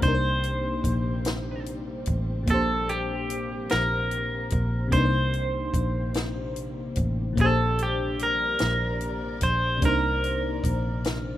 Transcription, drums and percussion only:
0.02 kick, closed hi-hat
0.43 closed hi-hat
0.84 kick, closed hi-hat
1.25 snare, closed hi-hat
1.66 closed hi-hat
2.06 kick, closed hi-hat
2.47 kick, closed hi-hat
2.89 closed hi-hat
3.30 closed hi-hat
3.69 snare, closed hi-hat
4.11 closed hi-hat
4.50 kick, closed hi-hat
4.92 kick, closed hi-hat
5.33 closed hi-hat
5.74 kick, closed hi-hat
6.14 snare, closed hi-hat
6.56 closed hi-hat
6.96 kick, closed hi-hat
7.37 kick, closed hi-hat
7.79 closed hi-hat
8.19 closed hi-hat
8.59 snare, closed hi-hat
9.01 closed hi-hat
9.41 kick, closed hi-hat
9.82 kick, closed hi-hat
10.24 closed hi-hat
10.64 kick, closed hi-hat
11.04 snare, closed hi-hat

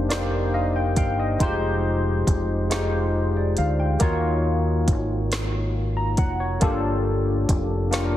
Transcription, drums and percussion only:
0.10 snare, closed hi-hat
0.96 kick, closed hi-hat
1.40 kick, closed hi-hat
2.27 kick, closed hi-hat
2.71 snare, closed hi-hat
3.57 closed hi-hat
4.00 kick, closed hi-hat
4.88 kick, closed hi-hat
5.32 snare, closed hi-hat
6.17 kick, closed hi-hat
6.61 kick, closed hi-hat
7.49 kick, closed hi-hat
7.93 snare, closed hi-hat

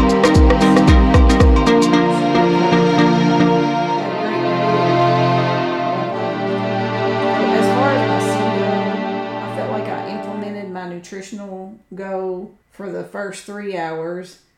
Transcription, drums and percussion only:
0.09 shaker
0.24 cross-stick, high agogo, shaker
0.35 kick, shaker
0.50 cross-stick
0.61 high agogo, shaker
0.76 cross-stick, shaker
0.88 kick, high agogo, shaker
1.14 kick, cross-stick, high agogo, shaker
1.30 shaker
1.40 kick, cross-stick, shaker
1.56 high agogo
1.67 shaker
1.82 high agogo, shaker

